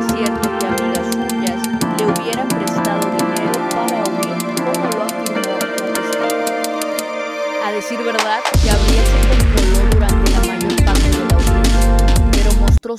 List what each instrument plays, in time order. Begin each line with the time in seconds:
Already playing: ambient pad A#3 G4 A4 G5
0.08 felt piano A#3 F4 G4 A4, closed hi-hat, high bongo, high conga
0.26 closed hi-hat
0.35 high conga
0.43 felt piano A#3 F4 G4 A4, closed hi-hat
0.61 closed hi-hat
0.68 felt piano A#3 F4 G4 C5, high conga
0.78 closed hi-hat
0.95 closed hi-hat, high bongo, high conga
1.12 closed hi-hat
1.22 high conga
1.30 closed hi-hat
1.38 high bongo
1.47 closed hi-hat, high conga
1.64 ambient pad F3 E4 C5 D5, closed hi-hat
1.73 high conga
1.81 felt piano F3 C4 D4 E4, closed hi-hat
1.91 high bongo
1.99 closed hi-hat
2.07 felt piano F3 C4 D4 F4, high conga
2.16 closed hi-hat
2.33 closed hi-hat, high conga
2.50 felt piano F3 C4 D4 E4, closed hi-hat, high bongo
2.60 high conga
2.67 closed hi-hat
2.75 felt piano F3 C4 D4 E4
2.85 closed hi-hat, high bongo, high conga
3.02 closed hi-hat
3.12 high conga
3.19 felt piano F3 C4 D4 E4, closed hi-hat
3.37 closed hi-hat
3.44 felt piano F3 C4 D4 G4, high conga
3.54 closed hi-hat
3.71 closed hi-hat, high bongo, high conga
3.88 closed hi-hat
3.97 high conga
4.05 closed hi-hat
4.15 high bongo
4.23 closed hi-hat, high conga
4.40 closed hi-hat
4.49 high conga
4.57 felt piano F3 C4 D4 E4, closed hi-hat
4.67 high bongo
4.74 closed hi-hat
4.83 felt piano F3 C4 D4 F4, high conga
4.92 closed hi-hat
5.08 ambient pad A#3 D#4 D5, closed hi-hat, high conga
5.26 closed hi-hat, high bongo
5.35 felt piano D#4 A#4 C5 D5, high conga
5.44 closed hi-hat
5.60 felt piano D#4 A#4 C5 D5, closed hi-hat, high bongo, high conga
5.78 closed hi-hat
5.87 high conga
5.95 felt piano D#4 A#4 C5 D5, closed hi-hat
6.13 closed hi-hat
6.21 felt piano D#4 A#4 C5 F5, high conga
6.30 closed hi-hat
6.46 closed hi-hat, high bongo, high conga
6.64 closed hi-hat
6.74 high conga
6.82 closed hi-hat
6.92 high bongo
6.98 closed hi-hat, high conga
8.19 clap
8.46 clap
8.54 sub bass G1, ambient pad F3 A#3 A4, kick, closed hi-hat, downlifter
8.63 snare, high conga
8.70 felt piano A#3 F4 G4 A4, kick, closed hi-hat, shaker
8.88 snare, closed hi-hat
8.96 felt piano A#3 F4 G4 C5, high conga
9.06 open hi-hat, shaker
9.23 closed hi-hat, high bongo, high conga
9.32 snare
9.40 kick, closed hi-hat, shaker
9.49 high conga
9.57 sub bass F1, synth pluck A#4, snare, closed hi-hat
9.67 high bongo
9.75 open hi-hat, high conga, shaker
9.92 kick, closed hi-hat
10.01 high conga
10.08 felt piano A#3 F4 G4 A4, kick, closed hi-hat, shaker
10.18 high bongo
10.26 snare, closed hi-hat
10.35 felt piano A#3 F4 G4 A#4, high conga
10.43 synth pluck F4, open hi-hat, shaker
10.61 closed hi-hat, high conga
10.70 snare
10.78 sub bass G1, synth pluck D4, kick, closed hi-hat, high bongo, shaker
10.86 felt piano A#3 F4 G4 A4, snare, high conga
10.95 snare, closed hi-hat
11.04 synth pluck D4, kick
11.12 felt piano A#3 F4 G4 A4, snare, open hi-hat, high bongo, high conga, shaker
11.30 sub bass G1, kick, closed hi-hat
11.38 snare, high conga
11.46 felt piano A#3 F4 G4 A4, kick, closed hi-hat, shaker
11.64 snare, closed hi-hat
11.72 felt piano A#3 F4 G4 C5, high conga
11.82 open hi-hat, shaker
11.98 closed hi-hat, high bongo, high conga
12.08 snare
12.16 kick, closed hi-hat, shaker
12.27 high conga
12.33 sub bass F1, snare, closed hi-hat
12.42 high bongo
12.50 open hi-hat, high conga, shaker
12.68 sub bass D2, ambient pad F3 C4, kick, closed hi-hat